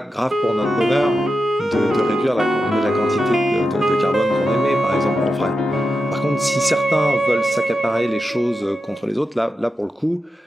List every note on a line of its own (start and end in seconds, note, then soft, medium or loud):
0.31 0.67 G#4 medium
0.60 0.89 C#3 medium
0.60 0.89 G#3 medium
0.60 0.89 C4 medium
0.60 0.90 D#4 medium
0.60 0.90 F4 medium
0.65 0.79 F#4 medium
0.81 1.29 F4 medium
1.01 1.13 C#3 medium
1.01 1.13 G#3 medium
1.01 1.13 C4 medium
1.01 1.13 D#4 medium
1.01 1.14 F4 medium
1.16 1.25 C#3 medium
1.16 1.25 G#3 medium
1.16 1.25 C4 medium
1.16 1.25 D#4 medium
1.16 1.26 F4 medium
1.27 1.62 G#4 medium
1.60 1.93 A#4 medium
1.72 1.84 A#2 medium
1.72 1.85 G#3 medium
1.72 1.85 C#4 medium
1.72 1.85 D4 medium
1.72 1.85 F#4 medium
1.88 2.23 D#3 medium
1.88 2.23 A#3 medium
1.88 2.23 C#4 medium
1.88 2.23 F4 medium
1.88 2.24 F#4 medium
1.88 2.22 G#4 loud
2.37 2.53 D#3 medium
2.37 2.53 A#3 medium
2.37 2.54 C#4 medium
2.37 2.54 F4 medium
2.37 2.54 F#4 medium
2.37 2.68 F#4 medium
2.61 2.78 G#2 medium
2.61 2.79 B3 medium
2.61 2.79 C4 medium
2.61 2.79 E4 medium
2.61 2.79 F#4 medium
2.71 2.89 E4 medium
2.85 2.97 G#2 medium
2.85 2.97 B3 medium
2.85 2.97 C4 medium
2.85 2.97 E4 medium
2.85 2.98 F#4 medium
2.85 3.20 G#4 medium
3.01 3.12 G#2 medium
3.01 3.13 B3 medium
3.01 3.13 C4 medium
3.01 3.13 E4 medium
3.01 3.14 F#4 medium
3.17 3.46 C#3 medium
3.17 3.46 G#3 medium
3.17 3.46 C4 medium
3.17 3.46 D#4 medium
3.17 3.46 F4 medium
3.17 3.33 F#4 loud
3.33 3.63 F4 medium
3.58 3.69 C#3 medium
3.58 3.69 G#3 medium
3.58 3.69 C4 medium
3.58 3.69 D#4 medium
3.58 3.70 F4 medium
3.73 4.12 C#3 medium
3.73 4.13 G#3 medium
3.73 4.13 C4 medium
3.73 4.13 D#4 medium
3.73 4.13 G#4 medium
3.81 4.11 G#4 loud
4.14 4.48 C5 loud
4.29 4.40 C#3 medium
4.29 4.41 G#3 medium
4.29 4.41 C4 medium
4.29 4.41 D#4 medium
4.29 4.41 F4 medium
4.45 4.79 C3 medium
4.45 4.79 C#3 medium
4.45 4.79 G#3 medium
4.45 4.79 D#4 medium
4.45 4.79 F4 medium
4.45 5.41 C#5 loud
4.91 5.09 C#3 medium
4.91 5.09 G#3 medium
4.91 5.10 C4 medium
4.91 5.10 D#4 medium
4.91 5.10 F4 loud
4.91 5.08 G#5 medium
5.08 5.16 F5 medium
5.16 5.33 C#3 medium
5.16 5.33 G#3 medium
5.16 5.33 C4 medium
5.16 5.33 D#4 medium
5.16 5.34 F4 medium
5.16 5.39 D#5 medium
5.39 5.51 C#3 medium
5.39 5.51 G#3 medium
5.39 5.52 C4 medium
5.39 5.52 D#4 medium
5.39 5.52 F4 medium
5.39 5.70 F5 medium
5.57 5.67 C#3 medium
5.57 5.68 G#3 medium
5.57 5.68 C4 medium
5.57 5.68 D#4 medium
5.57 5.68 F4 loud
5.69 9.70 C#3 medium
5.69 9.71 G#3 medium
5.73 9.72 C3 medium
5.73 9.73 D#4 medium
5.73 9.74 F4 medium
5.73 9.02 C#5 loud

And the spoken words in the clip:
grave pour notre bonheur de, de réduire la, la quantité de, de, de carbone qu'on émet, par exemple, en vrai. Par contre, si certains veulent s'accaparer les choses contre les autres, là, là pour le coup,